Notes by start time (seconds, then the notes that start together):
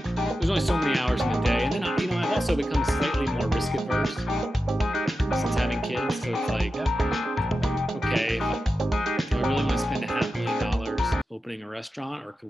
0.04 A#1 F3, muted clean electric guitar stroke, snare, closed hi-hat
0.16 G#3 D#4 G4 G#4, open hi-hat
0.30 A#3, muted clean electric guitar stroke, closed hi-hat
0.42 G#1, muted clean electric guitar stroke, kick, closed hi-hat
0.56 G#3 C4 D#4 G4, muted clean electric guitar stroke, closed hi-hat
0.68 F3 G#3 D#4 G#4, kick, closed hi-hat
0.82 G#3 D#4 G4 G#4, closed hi-hat
0.95 muted clean electric guitar stroke, snare
1.08 C2 G#3 D#4 G4, muted clean electric guitar stroke, kick, closed hi-hat
1.20 G#1 F3 G#3 C4 D#4 G4, closed hi-hat
1.33 A1 G#3 A#3 D#4 G4, muted clean electric guitar stroke, closed hi-hat
1.45 A#1 A#3 C4 D4 G#4, kick, closed hi-hat
1.59 closed hi-hat
1.71 A#2 F3 G#3, muted clean electric guitar stroke, closed hi-hat
1.85 C4 D4 G#4, muted clean electric guitar stroke, muted slap bass stroke, closed hi-hat
1.97 G#3 D4 G#4, muted clean electric guitar stroke, muted slap bass stroke, snare
2.11 A#2 F3, muted clean electric guitar stroke, snare, closed hi-hat
2.22 C4 D4 G#4, open hi-hat
2.36 A#1 A#3, muted clean electric guitar stroke, closed hi-hat
2.48 A#3, muted clean electric guitar stroke, kick, closed hi-hat
2.62 C4 D4 G#4, muted clean electric guitar stroke, closed hi-hat
2.74 A#2 F3 C4 D4 A#4, muted slap bass stroke, kick, closed hi-hat
2.88 D2 G#3 C4 D4 G#4 A#4, kick, closed hi-hat
3.00 F3 C4 D4 G#4, snare
3.13 C4 D4 G#4, muted clean electric guitar stroke, kick, closed hi-hat
3.26 A#1 C4 D4 A#4, closed hi-hat
3.39 E1 A#2 F3 G#3, muted clean electric guitar stroke, closed hi-hat
3.51 F1 G#3 A#3 D#4 G4, kick, closed hi-hat
3.66 closed hi-hat
3.77 F3 G#3, muted clean electric guitar stroke, closed hi-hat
3.90 G#1 G#3 D#4 G4, muted clean electric guitar stroke, closed hi-hat
4.03 G#3 D#4 G4, muted clean electric guitar stroke, muted slap bass stroke, snare
4.16 A#1 F3, muted clean electric guitar stroke, snare, closed hi-hat
4.27 G#3 D#4 G4 G#4, open hi-hat
4.41 A#3, muted clean electric guitar stroke, closed hi-hat
4.53 G#1, muted clean electric guitar stroke, kick, closed hi-hat
4.67 G#3 C4 D#4 G4, muted clean electric guitar stroke, closed hi-hat
4.80 F3 G#3 D#4 G#4, kick, closed hi-hat
4.93 G#3 D#4 G4 G#4, closed hi-hat
5.06 muted clean electric guitar stroke, snare
5.19 C2 G#3 D#4 G4, muted clean electric guitar stroke, kick, closed hi-hat
5.31 G#1 F3 G#3 C4 D#4 G4, closed hi-hat
5.44 A1 G#3 A#3 D#4 G4, muted clean electric guitar stroke, snare, closed hi-hat
5.56 A#1 A#3 C4 D4 G#4, kick, closed hi-hat
5.72 closed hi-hat
5.82 A#2 F3 G#3, muted clean electric guitar stroke, closed hi-hat
5.95 C4 D4 G#4, muted clean electric guitar stroke, muted slap bass stroke, closed hi-hat
6.08 A#3 D4 G#4, muted clean electric guitar stroke, muted slap bass stroke, snare
6.22 A#2 F3, muted clean electric guitar stroke, closed hi-hat
6.33 C4 D4 G#4, open hi-hat
6.46 A#1 G#3, muted clean electric guitar stroke, closed hi-hat
6.60 F3, muted clean electric guitar stroke, kick, closed hi-hat
6.73 C4 D4 G#4, muted clean electric guitar stroke, closed hi-hat
6.85 A#2 F3 C4 D4 A#4, muted slap bass stroke, kick, closed hi-hat
6.99 D2 G#3 C4 D4 G#4 A#4, kick, closed hi-hat
7.11 A#3 C4 D4 G#4, snare
7.25 C4 D4 G#4, muted clean electric guitar stroke
7.36 A#1 C4 D4 A#4, mid tom
7.49 E1 A#2 F3 G#3, muted clean electric guitar stroke, floor tom
7.62 F1 G#3 A#3 D#4 G4, kick, closed hi-hat
7.77 closed hi-hat
7.88 F3 G#3, muted clean electric guitar stroke, closed hi-hat
8.02 G#1 G#3 D#4 G4, muted clean electric guitar stroke, closed hi-hat
8.14 G#3 D#4 G4, muted clean electric guitar stroke, muted slap bass stroke, snare
8.29 A#1 F3, muted clean electric guitar stroke, snare, closed hi-hat
8.40 G#3 D#4 G4 G#4, open hi-hat
8.53 A#3, muted clean electric guitar stroke, closed hi-hat
8.66 G#1, muted clean electric guitar stroke, kick, closed hi-hat
8.80 G#3 C4 D#4 G4, muted clean electric guitar stroke, closed hi-hat
8.92 F3 G#3 D#4 G#4, kick, closed hi-hat
9.06 G#3 D#4 G4 G#4, closed hi-hat
9.18 muted clean electric guitar stroke, snare
9.31 C2 G#3 D#4 G4, muted clean electric guitar stroke, kick, closed hi-hat
9.43 G#1 F3 G#3 C4 D#4 G4, closed hi-hat
9.57 A1 G#3 A#3 D#4 G4, muted clean electric guitar stroke, snare, closed hi-hat
9.68 A#1 A#3 C4 D4 G#4, kick, closed hi-hat
9.83 closed hi-hat
9.95 A#2 F3 G#3, muted clean electric guitar stroke, closed hi-hat
10.08 C4 D4 G#4, muted clean electric guitar stroke, muted slap bass stroke, closed hi-hat
10.21 G#3 D4 G#4, muted slap bass stroke, snare
10.34 A#2 F3, muted clean electric guitar stroke, snare, closed hi-hat
10.46 C4 D4 G#4, open hi-hat
10.60 A#1 A#3, muted clean electric guitar stroke, closed hi-hat
10.72 A#3, muted clean electric guitar stroke, kick, closed hi-hat
10.85 C4 D4 G#4, muted clean electric guitar stroke, closed hi-hat
10.98 A#2 F3 C4 D4 A#4, muted slap bass stroke, kick, closed hi-hat
11.12 D2 G#3 C4 D4 G#4 A#4, kick, closed hi-hat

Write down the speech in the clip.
There's only so many hours in the day. And then I, you know i've also become a slightly more risk adverse since having kids. So it's like yeah. Okay if i do I really want to spend a half million dollars opening a restaurant or could